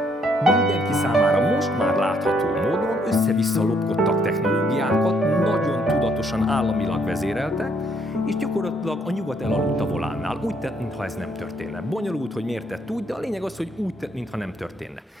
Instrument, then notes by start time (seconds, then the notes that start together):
grand piano
Already playing: D3 A3 D4 F#4 A4 B4 D5
0.23 E5
0.46 G2 B4 F#5
0.92 D3
1.14 D5
1.37 B3
1.81 D4 C#5
2.25 G4 B4
2.55 C#5
2.64 B4
2.73 A4
2.81 B4
3.12 A2
3.55 E3
3.98 G3 A4
4.44 D4 B4
4.90 A2 G4 C#5
5.21 D5
5.32 C#5
5.38 E3
5.42 B4
5.52 C#5
5.61 C#5
5.86 D2 F#4 D5
6.39 A2
6.93 D3
7.51 F#3
8.15 A3
9.43 D2 A2
9.49 C#3 D3 D5
9.55 F#4 A4